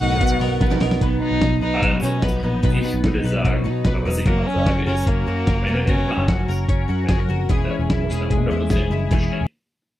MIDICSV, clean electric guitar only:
0, 0, Header, 1, 2, 480
1, 0, Start_track
1, 0, Key_signature, 5, "major"
1, 0, Tempo, 404585
1, 1205, Time_signature, 4, 2, 24, 8
1, 11232, End_track
2, 0, Start_track
2, 0, Title_t, "Clean electric guitar"
2, 0, Program_c, 0, 27
2, 0, Note_on_c, 0, 47, 86
2, 0, Note_on_c, 0, 70, 67
2, 14, Note_on_c, 0, 63, 64
2, 254, Note_on_c, 0, 59, 64
2, 473, Note_off_c, 0, 70, 0
2, 488, Note_on_c, 0, 70, 69
2, 724, Note_off_c, 0, 59, 0
2, 729, Note_on_c, 0, 59, 62
2, 950, Note_off_c, 0, 70, 0
2, 964, Note_on_c, 0, 70, 67
2, 1194, Note_off_c, 0, 47, 0
2, 1208, Note_off_c, 0, 70, 0
2, 1208, Note_on_c, 0, 47, 70
2, 1213, Note_on_c, 0, 71, 57
2, 1439, Note_off_c, 0, 59, 0
2, 1444, Note_on_c, 0, 59, 53
2, 1680, Note_off_c, 0, 63, 0
2, 1685, Note_on_c, 0, 63, 55
2, 1910, Note_off_c, 0, 71, 0
2, 1924, Note_on_c, 0, 71, 58
2, 2166, Note_on_c, 0, 54, 57
2, 2389, Note_off_c, 0, 63, 0
2, 2403, Note_on_c, 0, 63, 56
2, 2632, Note_off_c, 0, 71, 0
2, 2646, Note_on_c, 0, 71, 59
2, 2876, Note_off_c, 0, 63, 0
2, 2891, Note_on_c, 0, 63, 47
2, 3117, Note_off_c, 0, 47, 0
2, 3126, Note_off_c, 0, 71, 0
2, 3132, Note_on_c, 0, 47, 69
2, 3140, Note_on_c, 0, 71, 60
2, 3361, Note_off_c, 0, 59, 0
2, 3375, Note_on_c, 0, 59, 52
2, 3605, Note_off_c, 0, 63, 0
2, 3619, Note_on_c, 0, 63, 55
2, 3839, Note_off_c, 0, 71, 0
2, 3853, Note_on_c, 0, 71, 56
2, 4092, Note_off_c, 0, 54, 0
2, 4097, Note_on_c, 0, 54, 57
2, 4322, Note_off_c, 0, 63, 0
2, 4336, Note_on_c, 0, 63, 51
2, 4561, Note_off_c, 0, 71, 0
2, 4575, Note_on_c, 0, 71, 59
2, 4802, Note_off_c, 0, 63, 0
2, 4816, Note_on_c, 0, 63, 50
2, 5051, Note_off_c, 0, 47, 0
2, 5052, Note_off_c, 0, 71, 0
2, 5053, Note_off_c, 0, 54, 0
2, 5057, Note_on_c, 0, 54, 73
2, 5064, Note_on_c, 0, 70, 60
2, 5100, Note_off_c, 0, 63, 0
2, 5101, Note_off_c, 0, 59, 0
2, 5298, Note_on_c, 0, 61, 55
2, 5540, Note_on_c, 0, 66, 57
2, 5765, Note_off_c, 0, 70, 0
2, 5779, Note_on_c, 0, 70, 59
2, 6009, Note_off_c, 0, 61, 0
2, 6014, Note_on_c, 0, 61, 58
2, 6243, Note_off_c, 0, 66, 0
2, 6257, Note_on_c, 0, 66, 53
2, 6480, Note_off_c, 0, 70, 0
2, 6494, Note_on_c, 0, 70, 60
2, 6719, Note_off_c, 0, 66, 0
2, 6733, Note_on_c, 0, 66, 53
2, 6961, Note_off_c, 0, 54, 0
2, 6972, Note_off_c, 0, 70, 0
2, 6975, Note_on_c, 0, 54, 66
2, 6984, Note_on_c, 0, 70, 61
2, 7209, Note_off_c, 0, 61, 0
2, 7213, Note_on_c, 0, 61, 54
2, 7441, Note_off_c, 0, 66, 0
2, 7455, Note_on_c, 0, 66, 52
2, 7681, Note_off_c, 0, 70, 0
2, 7696, Note_on_c, 0, 70, 57
2, 7931, Note_off_c, 0, 61, 0
2, 7935, Note_on_c, 0, 61, 60
2, 8160, Note_off_c, 0, 66, 0
2, 8175, Note_on_c, 0, 66, 55
2, 8410, Note_off_c, 0, 70, 0
2, 8414, Note_on_c, 0, 68, 58
2, 8533, Note_off_c, 0, 68, 0
2, 8533, Note_on_c, 0, 70, 46
2, 8642, Note_off_c, 0, 66, 0
2, 8656, Note_on_c, 0, 66, 49
2, 8892, Note_off_c, 0, 70, 0
2, 8894, Note_off_c, 0, 54, 0
2, 8894, Note_on_c, 0, 52, 70
2, 8902, Note_on_c, 0, 68, 60
2, 8942, Note_off_c, 0, 66, 0
2, 9131, Note_off_c, 0, 61, 0
2, 9135, Note_on_c, 0, 61, 56
2, 9376, Note_on_c, 0, 64, 54
2, 9613, Note_off_c, 0, 68, 0
2, 9617, Note_on_c, 0, 68, 57
2, 9859, Note_on_c, 0, 56, 56
2, 10085, Note_off_c, 0, 64, 0
2, 10099, Note_on_c, 0, 64, 52
2, 10335, Note_off_c, 0, 68, 0
2, 10339, Note_on_c, 0, 68, 59
2, 10563, Note_off_c, 0, 64, 0
2, 10577, Note_on_c, 0, 64, 53
2, 10804, Note_off_c, 0, 52, 0
2, 10818, Note_on_c, 0, 52, 73
2, 10820, Note_off_c, 0, 68, 0
2, 10825, Note_on_c, 0, 68, 60
2, 11042, Note_off_c, 0, 61, 0
2, 11056, Note_on_c, 0, 61, 51
2, 11232, Note_off_c, 0, 52, 0
2, 11232, Note_off_c, 0, 56, 0
2, 11232, Note_off_c, 0, 61, 0
2, 11232, Note_off_c, 0, 64, 0
2, 11232, Note_off_c, 0, 68, 0
2, 11232, End_track
0, 0, End_of_file